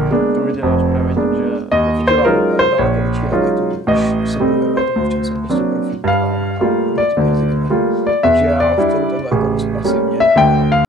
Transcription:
grand piano
0.11 G#3 A#3 B3 D4
0.63 F1 F2
1.17 G#3 A#3 B3 D4
1.72 D#2 D#5
2.08 C5
2.25 F#3 G#3 C#4 D#4 F4 A#4
2.59 C5
2.78 A#1 C#5
3.32 F#3 G#3 C#4 D#4 F4
3.87 A1 A2 D#5
4.40 G3 A3 C4
4.77 C5
4.96 D2
5.49 F#3 A#3 C4 D4
6.04 G2 F5
6.60 G3 A3 A#3 F4
6.98 D5
7.17 D2 D3
7.70 G3 A3 A#3 F4
8.07 D5
8.23 E2 E5
8.60 D5
8.78 G3 D4 E4
9.31 A1 C#3
9.84 G3 A3 A#3 C#4
10.20 E5
10.36 D2 D3 G5
10.72 F5

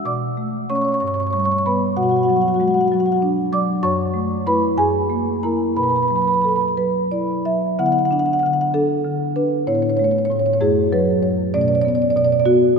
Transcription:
marimba
0.05 B2 D5 D6
0.37 A3
0.70 A3 C#4 C#5 C#6
0.75 C#5 C#6
0.82 C#5 C#6
0.88 C#6
0.92 C#5 C#6
1.00 G2 C#5 C#6
1.07 C#5 C#6
1.14 C#5 C#6
1.20 C#5 C#6
1.27 C#5 C#6
1.33 G3 C#5 C#6
1.40 C#6
1.44 C#5 C#6
1.51 C#5 C#6
1.58 C#6
1.66 G3 B3 B4 B5
1.97 B2 F#4 F#5
2.03 F#4 F#5
2.09 F#4 F#5
2.16 F#4 F#5
2.23 F#4 F#5
2.28 F#3 F#5
2.33 F#4 F#5
2.41 F#4 F#5
2.48 F#4 F#5
2.54 F#4 F#5
2.60 G#3 F#4 F#5
2.68 F#4 F#5
2.74 F#4 F#5
2.81 F#5
2.85 F#4 F#5
2.92 F#3 F#4 F#5
2.99 F#4 F#5
3.06 F#4 F#5
3.12 F#4 F#5
3.22 D4
3.53 F#3 D5 D6
3.83 F#2 C#5 C#6
4.14 A3
4.47 A3 E4 B4 B5
4.78 F#2 G#4 G#5
5.10 A#3
5.43 A#3 E4 A#4 A#5
5.76 B2 B4 B5
5.83 B4 B5
5.89 B4 B5
5.96 B4 B5
6.03 B4 B5
6.08 F#3 B4 B5
6.16 B4 B5
6.22 B4 B5
6.27 B4 B5
6.34 B5
6.38 B4 B5
6.44 A4 B4
6.49 B4 B5
6.56 B4 B5
6.61 B5
6.66 B4 B5
6.77 F#3 B4
7.11 E4 D5
7.45 F#3 E5
7.79 D3 B3 E4 F#5
7.86 F#5
7.92 F#5
7.99 F#5
8.05 F#5
8.11 D4 F#5
8.19 F#5
8.26 F#5
8.33 F#5
8.39 D3 F#5
8.46 F#5
8.53 F#5
8.61 F#5
8.74 D4 A4
9.05 D3
9.36 D4 B4
9.67 A2 B3 E4 C#5
9.75 C#5
9.82 C#5
9.90 C#5
9.97 A3 C#5
10.04 C#5
10.11 C#5
10.18 C#5
10.25 C#5
10.30 A2 C#5
10.39 C#5
10.46 C#5
10.53 C#5
10.61 F#2 A3 E4 G#4
10.92 F#3 B4
11.22 F#2 C#5
11.54 B2 A3 C#4 D5
11.61 D5
11.68 D5
11.75 D5
11.81 B3 D5
11.88 D5
11.95 D5
12.02 D5
12.10 D5
12.16 B2 D5
12.25 D5
12.32 D5
12.40 D5
12.45 B3 F#4

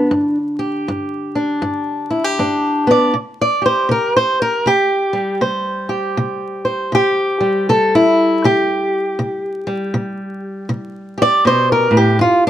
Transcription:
steel-string acoustic guitar
Already playing: D3 D4
0.11 G2
0.59 G4
0.88 G2
1.35 D4
1.62 G2
2.10 E4
2.24 G4
2.39 G2 D4
2.87 B3 D5
3.14 C3
3.41 D5
3.62 G4 C5
3.89 C3 A#4
4.17 C5
4.42 A#4
4.66 C3 G4
5.13 G3
5.41 C3 C5
5.89 G4
6.17 C3
6.65 C5
6.92 C3 G4
7.41 G3
7.69 C3 A4
7.95 E4
8.44 C3 G4
9.19 C3
9.67 G3
9.94 C3
10.69 C3
11.18 G4
11.22 D5
11.45 B2 C5
11.72 A#4
11.91 A2
11.97 G4
12.19 G2 F4

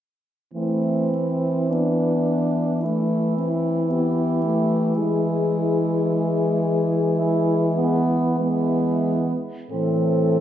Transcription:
french horn
0.54 E3 A3 C4 E4
1.13 C4
1.70 B3 D4 E4
2.83 A3 E4
3.38 C4
3.90 B3 G4
4.43 A3
4.96 E3 G#3 G#4
6.06 G#4
7.17 E4
7.76 B3
8.36 G#3 B3 E4
9.70 A2 E3 C4 A4

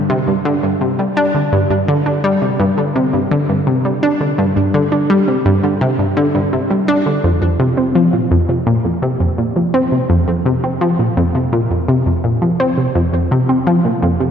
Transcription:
synth arpeggio sound
0.10 C3
0.28 G2
0.45 D3
0.63 G2
0.81 C3
0.99 G3
1.17 D4
1.35 D3
1.52 G2
1.70 G2
1.88 D3
2.06 D4
2.24 G3
2.42 C3
2.60 G2
2.78 D3
2.95 C3
3.14 G2
3.31 D3
3.49 G2
3.67 C3
3.85 G3
4.03 D4
4.21 D3
4.38 G2
4.56 G2
4.74 D3
4.92 D4
5.10 G3
5.28 C3
5.45 G2
5.63 D3
5.81 C3
5.99 G2
6.17 D3
6.35 G2
6.53 C3
6.70 G3
6.88 D4
7.06 D3
7.24 F2
7.42 F2
7.60 C3
7.77 C4
7.95 F3
8.13 A#2
8.31 F2
8.49 C3
8.67 A#2
8.85 F2
9.02 C3
9.20 F2
9.38 A#2
9.56 F3
9.74 C4
9.92 C3
10.10 F2
10.28 F2
10.46 C3
10.64 C4
10.81 F3
10.99 A#2
11.17 F2
11.35 C3
11.53 A#2
11.71 F2
11.88 C3
12.06 F2
12.24 A#2
12.42 F3
12.60 C4
12.78 C3
12.95 F2
13.13 F2
13.31 C3
13.49 C4
13.67 F3
13.85 A#2
14.03 F2
14.20 C3

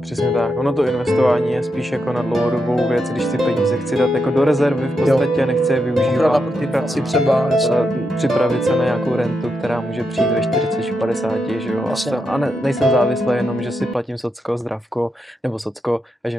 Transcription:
nylon-string guitar
Already playing: E2 E3 B3 G#4
0.18 B3 G#4
0.86 D4 B4
1.07 A2 C4 A4
1.30 E3 C4
1.52 E3
1.72 E3 C4
1.95 A3
2.16 E3 C4
2.35 E3 F4 D5
2.57 E3 C4
2.78 E4 C5
2.97 E3 C4 F4 D5
3.18 A3 D4 B4
3.39 E3 C4 E4 C5
3.56 G#2 D4 B4
3.75 E3 B3
3.96 E3 B3 G#4
4.16 E3 B3
4.37 D3
4.57 E3 B3
4.78 E3
4.97 E3 B3 C4 A4
5.17 D4 B4
5.35 E3 B3
5.56 D3
5.75 E3 B3
5.96 A2 E4 C5
6.15 E3 A3
6.33 E3
6.54 E3 A3
6.74 A3
6.95 E3 A3
7.13 E3 A4 F5
7.31 E3 A3
7.51 A4 E5
7.72 E3 A3
7.90 A3
8.10 E3 A3
8.29 C3 F4 D5
8.49 E3 A3 D4 B4
8.66 E3 E4 C5
8.87 E3 A3
9.05 A3
9.24 E3 A3
9.44 E3
9.63 E3 A3
10.00 E3 A3
10.18 A3 G4 E5
10.37 E3 A3
10.53 D3 A4 F5
10.72 A3 B3
10.91 A3
11.12 A3 B3
11.29 B3
11.49 A3 B3
11.68 A3
11.86 A3 B3
12.25 A3 B3
12.45 B3
12.64 A3 B3
12.77 F5
12.81 D3 G#4 E5
13.01 G#3 B3
13.20 G#3
13.40 G#3 B3
13.59 B3
13.80 G#3 B3

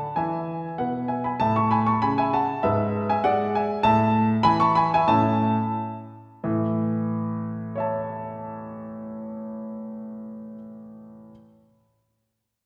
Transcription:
grand piano
Already playing: F#5 A5
0.16 E3 E5 G#5
0.78 B2 B4 F#5
1.08 E5 G#5
1.24 G#5 B5
1.40 A2 E5 A5
1.56 A5 C#6
1.71 G#5 B5
1.86 A5 C#6
2.02 C#3 G#5 B5
2.18 E5 G#5
2.33 F#5 A5
2.63 G#2 B4 E5
3.09 E5 G#5
3.24 G#3 D5 F#5
3.55 E5 G#5
3.83 A2 E5 A5
4.43 E3 G#5 B5
4.60 A5 C#6
4.75 G#5 B5
4.94 E5 G#5
5.08 A2 C#4 E4 E5 A5
6.44 A2 E3
7.75 C#5 E5
7.80 A5

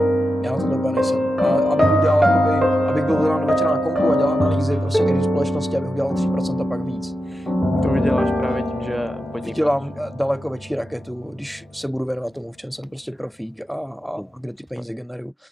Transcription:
grand piano
Already playing: G2 G3 C4 D#4 A#4 D#5
0.57 G3 C4 D#4
0.97 C5
1.38 G3 C4 D5
1.42 D#4
1.79 G2 D#5
2.22 G3 F5
2.26 C4 D#4
2.61 C5
3.09 G3 C4 D#4
3.48 D#5
3.96 G3 C4 D5
4.00 D#4
4.40 G2
4.94 A4
4.99 F#3 C4 D4
6.10 F#3 C4 D4
7.46 F#3 C4 D4
7.62 G1
7.73 D2
7.85 G3
7.97 A#3
8.09 D4
8.18 G4

